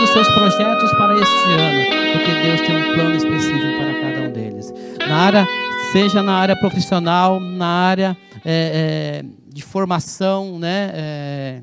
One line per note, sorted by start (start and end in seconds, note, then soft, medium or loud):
0.00 1.84 D#2 medium
0.00 1.84 G3 medium
0.00 1.84 A#3 medium
0.00 1.84 C#4 medium
0.00 0.19 C#5 medium
0.00 1.84 F#5 medium
0.19 1.18 D#5 medium
1.22 1.54 C#5 medium
1.58 1.89 G4 medium
1.88 5.95 G#2 medium
1.88 5.95 G#3 medium
1.88 5.95 B3 medium
1.88 2.23 D#4 medium
1.88 5.95 F#4 medium
2.25 4.25 D#4 medium
5.00 5.32 F#4 medium
5.34 5.99 B4 medium
6.01 10.07 D#2 medium
6.01 10.07 G3 medium
6.01 10.07 A#3 medium
6.01 10.07 C#4 medium
6.01 10.07 G4 medium
6.01 6.34 D#5 medium
6.37 6.69 F#5 medium
6.71 7.03 G5 medium
7.05 7.70 D#5 loud
8.09 8.40 G4 medium
8.43 8.74 G4 medium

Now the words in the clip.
dos seus projetos para este ano, porque Deus tem um plano específico para cada um deles. Na área, seja na área profissional, na área é, é, de formação, né? É,